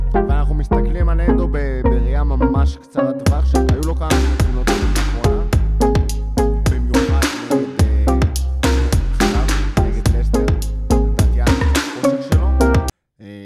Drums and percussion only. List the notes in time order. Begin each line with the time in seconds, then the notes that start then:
3.26 kick, closed hi-hat
3.55 closed hi-hat
3.69 kick
3.83 closed hi-hat
4.11 snare, closed hi-hat
4.40 kick, closed hi-hat
4.68 snare, closed hi-hat
4.96 snare, closed hi-hat
5.24 kick, closed hi-hat
5.53 kick, closed hi-hat
5.81 closed hi-hat
5.95 kick
6.09 closed hi-hat
6.38 closed hi-hat
6.66 kick, closed hi-hat
6.95 snare, closed hi-hat
7.23 snare, closed hi-hat
7.51 closed hi-hat
7.79 kick, closed hi-hat
8.08 closed hi-hat
8.22 kick
8.36 closed hi-hat
8.64 snare, closed hi-hat
8.93 kick, closed hi-hat
9.21 snare, closed hi-hat
9.49 snare, closed hi-hat
9.77 kick, closed hi-hat
10.06 kick, closed hi-hat
10.34 closed hi-hat
10.48 kick
10.62 closed hi-hat
10.91 closed hi-hat
11.19 kick, closed hi-hat
11.47 kick, snare, closed hi-hat
11.61 cross-stick
11.75 snare, closed hi-hat
12.04 closed hi-hat
12.32 kick, closed hi-hat
12.61 closed hi-hat
12.75 kick